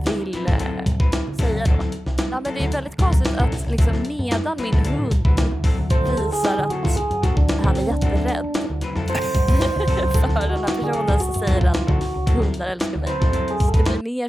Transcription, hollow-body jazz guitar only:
0.08 muted hollow-body jazz guitar stroke
0.21 muted hollow-body jazz guitar stroke
0.33 F#3 C4 E4 B4
0.47 F#3 C4 E4 A4
0.59 F#3 C4 E4 A4
0.85 muted hollow-body jazz guitar stroke
1.00 F#3 C4 E4 B4
1.13 muted hollow-body jazz guitar stroke
1.27 muted hollow-body jazz guitar stroke
1.39 F#3 C4 E4 A4
1.53 muted hollow-body jazz guitar stroke
1.67 F#3 C4 E4 A4
2.08 muted hollow-body jazz guitar stroke
2.19 muted hollow-body jazz guitar stroke
2.34 muted hollow-body jazz guitar stroke
2.46 F#3 C4 E4 A4
2.60 F#3 C4 E4 A4
2.73 muted hollow-body jazz guitar stroke
2.87 muted hollow-body jazz guitar stroke
3.00 F#3 C4 E4 A4
3.14 muted hollow-body jazz guitar stroke
3.27 muted hollow-body jazz guitar stroke
3.41 F#3 C4 E4 A4
3.53 muted hollow-body jazz guitar stroke
3.67 muted hollow-body jazz guitar stroke
3.79 F#3 C4 E4 A4
4.19 muted hollow-body jazz guitar stroke
4.32 muted hollow-body jazz guitar stroke
4.46 muted hollow-body jazz guitar stroke
4.58 F#3 C4 E4 B4
4.72 F#3 C4 E4 A4
4.85 F#3 C4 E4 A4
5.11 muted hollow-body jazz guitar stroke
5.25 F#3 C4 E4 B4
5.38 muted hollow-body jazz guitar stroke
5.52 muted hollow-body jazz guitar stroke
5.64 F#3 C4 E4 A4
5.78 muted hollow-body jazz guitar stroke
5.90 F#3 C4 E4 A4
6.31 muted hollow-body jazz guitar stroke
6.44 muted hollow-body jazz guitar stroke
6.59 muted hollow-body jazz guitar stroke
6.72 F#3 C4 E4 A4
6.85 F#3 C4 E4 A4
6.97 muted hollow-body jazz guitar stroke
7.11 muted hollow-body jazz guitar stroke
7.22 F#3 C4 E4 A4
7.37 muted hollow-body jazz guitar stroke
7.50 muted hollow-body jazz guitar stroke
7.64 F#3 C4 E4 A4
7.77 muted hollow-body jazz guitar stroke
7.91 muted hollow-body jazz guitar stroke
8.03 F#3 C4 E4 A4
8.44 muted hollow-body jazz guitar stroke
8.56 muted hollow-body jazz guitar stroke
8.70 muted hollow-body jazz guitar stroke
8.82 F#3 C4 E4 B4
8.96 F#3 C4 E4 A4
9.08 F#3 C4 E4 A4
9.36 muted hollow-body jazz guitar stroke
9.49 F#3 C4 E4 B4
9.62 muted hollow-body jazz guitar stroke
9.75 muted hollow-body jazz guitar stroke
9.88 F#3 C4 E4 A4
10.02 muted hollow-body jazz guitar stroke
10.15 F#3 C4 E4 A4
10.55 muted hollow-body jazz guitar stroke
10.68 muted hollow-body jazz guitar stroke
10.81 muted hollow-body jazz guitar stroke
10.94 F#3 C4 E4 A4
11.07 F#3 C4 E4 A4
11.20 muted hollow-body jazz guitar stroke
11.35 muted hollow-body jazz guitar stroke
11.46 F#3 C4 E4 A4
11.61 muted hollow-body jazz guitar stroke
11.74 muted hollow-body jazz guitar stroke
11.87 F#3 C4 E4 A4
12.00 muted hollow-body jazz guitar stroke
12.14 muted hollow-body jazz guitar stroke
12.26 F#3 C4 E4 A4
12.66 muted hollow-body jazz guitar stroke
12.79 muted hollow-body jazz guitar stroke
12.93 muted hollow-body jazz guitar stroke
13.06 F#3 C4 E4 B4
13.20 F#3 C4 E4 A4
13.32 F#3 C4 E4 A4
13.60 muted hollow-body jazz guitar stroke
13.75 F#3 C4 E4 B4
13.87 muted hollow-body jazz guitar stroke

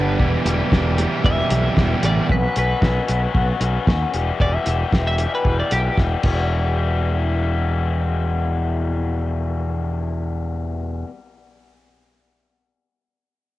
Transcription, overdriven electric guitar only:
Already playing: G2 D3 G3 B3 D4 G4
0.19 E2 B2 E3 G3 E4 G4
0.44 E2 B2 E3 G3 E4 G4
0.71 E2 B2 E3 G3 E4 G4
0.97 E2 B2 E3 G3 E4 G4
1.23 E2 B2 E3 G3 E4 G4
1.50 E2 B2 E3 G3 E4 G4
1.76 E2 B2 E3 G3 E4 G4
2.02 E2 B2 E3 G3 E4 G4
2.28 B2 F#3 B3 C#4 F#4
2.55 B2 F#3 B3 C#4 F#4
2.80 B2 F#3 B3 C#4 F#4
3.06 B2 F#3 B3 C#4 F#4
3.33 B2 F#3 B3 C#4 F#4
3.60 B2 F#3 B3 C#4 F#4
3.85 B2 F#3 B3 C#4 F#4
4.12 E2 B2 E3 G3 B3 G4
4.39 E2 B2 E3 G3 B3 G4
4.65 E2 B2 E3 G3 B3 G4
4.90 E2 B2 E3 G3 B3 G4
5.17 E2 B2 E3 G3 B3 G4
5.44 E2 B2 E3 G3 B3 G4
5.70 E2 B2 E3 G3 B3 G4
5.97 E2 B2 E3 G3 B3 G4
6.22 E2 B2 E3 G3 B3
6.26 E4

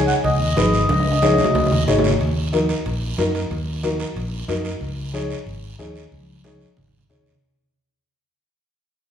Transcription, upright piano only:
Already playing: D#4 G#4 C#5
0.57 D#4 G#4 B4
1.22 D#4 G#4 C#5
1.87 D#4 G#4 C#5
2.53 D#4 F#4 A#4
3.18 D#4 F#4 A#4
3.83 D#4 F#4 A#4
4.48 D#4 F#4 A#4
5.13 D#4 G#4 C#5
5.79 D#4 G#4 C#5
6.44 D#4 G#4 C#5
7.09 D#4 G#4 C#5

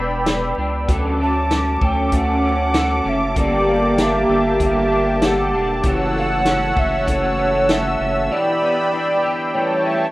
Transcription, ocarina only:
Already playing: B4
1.23 A5
1.84 G5
2.16 F#5
3.09 E5
3.39 D5
4.02 E5
4.64 E5
5.25 F#5
6.19 F#5
6.79 E5
7.10 C#5
7.72 E5
8.32 D5
8.94 D5
9.54 C#5
9.85 E5

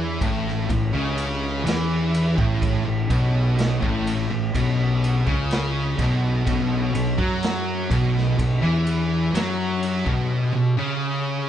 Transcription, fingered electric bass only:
Already playing: E2
0.21 A1
0.69 A1
0.95 C#2
1.65 E2
2.38 A1
2.86 A1
3.10 B1
3.82 A1
4.30 A1
4.54 B1
5.27 C#2
5.99 B1
6.47 B1
6.94 B1
7.19 F#2
7.90 B1
8.38 B1
8.63 E2
9.34 F#2
10.06 B1

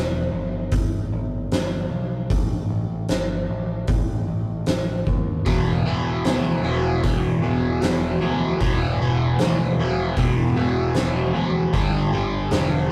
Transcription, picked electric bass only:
Already playing: E1
0.32 G1
0.72 G1
1.12 G1
1.52 G1
1.90 B1
2.30 A1
2.69 A1
3.10 G1
3.49 A1
3.88 A1
4.27 A1
4.67 A1
5.07 D#2
5.46 E1
5.86 E1
6.25 D2
6.64 E1
7.04 E1
7.44 E1
7.83 E1
8.22 D2
8.61 E1
9.00 E1
9.38 D2
9.77 E1
10.17 E1
10.56 E1
10.95 E1
11.34 D2
11.73 G1
12.13 G1
12.52 E1

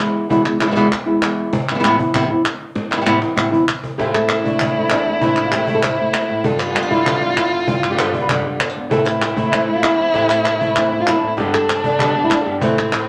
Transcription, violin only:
3.99 E4
4.05 F4
4.13 E4
6.45 F4
8.91 E4
11.01 F4
11.11 E4
11.19 D4
11.28 E4
11.37 D4
12.60 C4

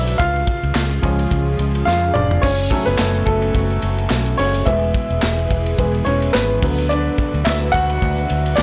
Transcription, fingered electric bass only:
Already playing: B1
0.20 C#2
0.63 C#2
0.75 C#2
1.03 C#2
1.31 C#2
1.59 C#2
1.87 F2
2.15 F1
2.43 F#1
2.87 F#1
2.99 F#1
3.27 F#1
3.55 F#1
3.83 F#1
4.11 B1
4.39 F#1
4.67 E1
5.10 E1
5.23 E1
5.50 E1
5.79 E1
6.07 E1
6.35 G#1
6.63 D2
7.34 D2
7.47 D2
7.74 D2
8.02 D2
8.31 D2
8.58 D2

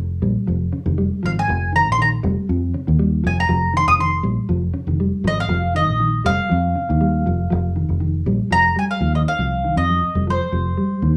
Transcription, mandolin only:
1.26 F5
1.39 G#5
1.76 A#5
1.92 C6
2.02 A#5
3.27 G#5
3.40 A#5
3.77 C6
3.88 D#6
4.00 C6
5.28 D#5
5.40 F5
5.76 D#5
6.26 F5
8.52 A#5
8.79 G#5
8.91 F5
9.15 D#5
9.28 F5
9.77 D#5
10.30 C5

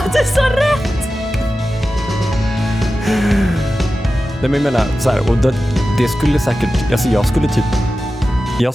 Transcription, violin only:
Already playing: F#5
0.35 E5
1.83 B5
2.32 G#5
3.06 F#5
3.31 E5
4.05 D#5
4.29 E5
5.77 B5
6.25 G#5
6.99 F#5
7.23 A5
7.97 A5
8.22 B5

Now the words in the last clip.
du sa rätt. Nej, men jag menar, så här, och det, det skulle säkert, alltså jag skulle typ, jag